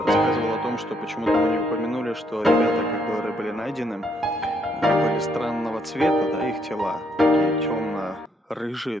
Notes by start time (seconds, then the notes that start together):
Already playing: A#4 C5 G5 A#5 C6 D#6
0.07 G#1 G#2 D#4 G#4 A#4 C5 F#5
0.15 G5
1.26 D#4 G#4 A#4 C5 D#5
1.34 F5
2.45 A#1 A#2 D#4 G#4 A#4 C5 F5
4.03 F5
4.23 G#5
4.42 G5
4.63 F5
4.82 D#2 D#3 D#4 F4 A#4 D5 F5
4.89 G4
6.00 D#4 G4 A#4 D5 G5
6.40 G5
6.79 A#5
7.19 D#2 D#3 D#4 G4 A#4 D5 F5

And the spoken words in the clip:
рассказывал о том, что почему-то мы не упомянули, что ребята, которые были найдены, э, были странного цвета, да, их тела, такие темно-рыжие,